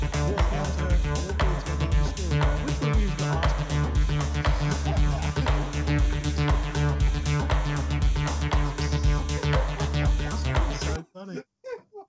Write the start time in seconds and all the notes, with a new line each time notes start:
0.02 D3, cross-stick, closed hi-hat
0.13 D2 D3, clap, open hi-hat
0.28 F4, closed hi-hat
0.38 D2, kick, clap, closed hi-hat, ride
0.53 D3, closed hi-hat
0.64 D2 C3, cross-stick, open hi-hat
0.78 D3, closed hi-hat
0.90 D3, kick, closed hi-hat, ride
1.04 D3, closed hi-hat
1.15 F4, open hi-hat
1.29 D2, cross-stick, closed hi-hat
1.40 D3, kick, clap, closed hi-hat, ride
1.55 C3, closed hi-hat
1.66 D2 D3, open hi-hat
1.80 D3, closed hi-hat
1.92 D3, kick, closed hi-hat, ride
2.06 F4, cross-stick, closed hi-hat
2.17 D2, open hi-hat
2.31 D3, closed hi-hat
2.42 D2 C3, kick, clap, closed hi-hat, ride
2.56 D3, closed hi-hat
2.68 C2 D3, cross-stick, open hi-hat
2.82 D3, closed hi-hat
2.93 F4, kick, closed hi-hat, ride
3.07 D3, closed hi-hat
3.19 D3, open hi-hat
3.33 D2 C3, cross-stick, closed hi-hat
3.44 D3, kick, clap, closed hi-hat, ride
3.58 D3, closed hi-hat
3.70 D2 D3, open hi-hat
3.84 F4, closed hi-hat
3.95 D3, kick, closed hi-hat, ride
4.09 D3, cross-stick, closed hi-hat
4.20 D2 C3, clap, open hi-hat
4.34 D3, closed hi-hat
4.45 D2 D3, kick, clap, closed hi-hat, ride
4.60 D3, closed hi-hat
4.71 D2 F4, cross-stick, open hi-hat
4.85 D3, closed hi-hat
4.97 D3, kick, closed hi-hat, ride
5.11 C3, closed hi-hat
5.22 D3, open hi-hat
5.36 D2 D3, cross-stick, closed hi-hat
5.47 D3, kick, clap, closed hi-hat, ride
5.62 F4, closed hi-hat
5.73 D2 D3, open hi-hat
5.87 D3, closed hi-hat
5.98 C3, kick, closed hi-hat, ride
6.12 D3, cross-stick, closed hi-hat
6.24 D2 D3, open hi-hat
6.38 D3, closed hi-hat
6.49 D2 F4, kick, clap, closed hi-hat, ride
6.63 D3, closed hi-hat
6.75 D2 D3, cross-stick, open hi-hat
6.89 C3, closed hi-hat
7.00 D3, kick, closed hi-hat, ride
7.14 D3, closed hi-hat
7.26 D3, open hi-hat
7.39 D2 F4, cross-stick, closed hi-hat
7.50 D3, kick, clap, closed hi-hat, ride
7.65 D3, closed hi-hat
7.76 D2 C3, open hi-hat
7.90 D3, closed hi-hat
8.02 D3, kick, closed hi-hat, ride
8.16 D3, cross-stick, closed hi-hat
8.27 D2 F4, clap, open hi-hat
8.41 D3, closed hi-hat
8.52 D2 D3, kick, clap, closed hi-hat, ride
8.67 C3, closed hi-hat
8.78 D2 D3, cross-stick, open hi-hat
8.92 D3, closed hi-hat
9.04 D3, kick, closed hi-hat, ride
9.17 F4, closed hi-hat
9.29 D3, open hi-hat
9.43 D2 D3, cross-stick, closed hi-hat
9.54 C3, kick, clap, closed hi-hat, ride
9.68 D3, closed hi-hat
9.79 D2 D3, clap, open hi-hat
9.94 D3, closed hi-hat
10.05 F4, kick, closed hi-hat, ride
10.19 D3, cross-stick, closed hi-hat
10.31 D2 C4, open hi-hat
10.44 C3, closed hi-hat
10.55 D2 A3, kick, clap, closed hi-hat, ride
10.70 D3, closed hi-hat
10.81 D2 D3, cross-stick, open hi-hat